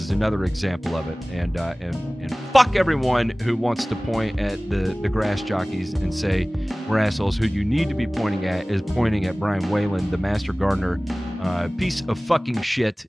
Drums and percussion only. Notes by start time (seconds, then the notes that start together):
0.10 kick, closed hi-hat
0.46 kick, closed hi-hat
0.83 snare, closed hi-hat
1.22 closed hi-hat
1.42 kick
1.57 closed hi-hat
1.93 closed hi-hat
2.29 snare, closed hi-hat
2.66 kick, open hi-hat
3.03 closed hi-hat
3.39 closed hi-hat
3.76 snare, closed hi-hat
4.14 snare, closed hi-hat
4.34 kick
4.49 closed hi-hat
4.71 kick
4.85 closed hi-hat
5.07 kick
5.22 snare, closed hi-hat
5.59 open hi-hat
5.95 kick, closed hi-hat
6.31 kick, closed hi-hat
6.54 kick
6.68 snare, closed hi-hat
7.06 closed hi-hat
7.27 kick
7.42 closed hi-hat
7.78 closed hi-hat
8.14 snare, closed hi-hat
8.51 open hi-hat
8.87 closed hi-hat
9.24 closed hi-hat
9.61 snare, closed hi-hat
9.99 snare, closed hi-hat
10.35 closed hi-hat
10.71 closed hi-hat
11.07 snare, closed hi-hat
11.44 open hi-hat
11.81 closed hi-hat
12.17 closed hi-hat
12.54 snare, closed hi-hat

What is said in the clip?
is another example of it. And uh, and and fuck everyone who wants to point at the the grass jockeys and say we're assholes. Who you need to be pointing at is pointing at Brian Whalen, the master gardener, uh, piece of fucking shit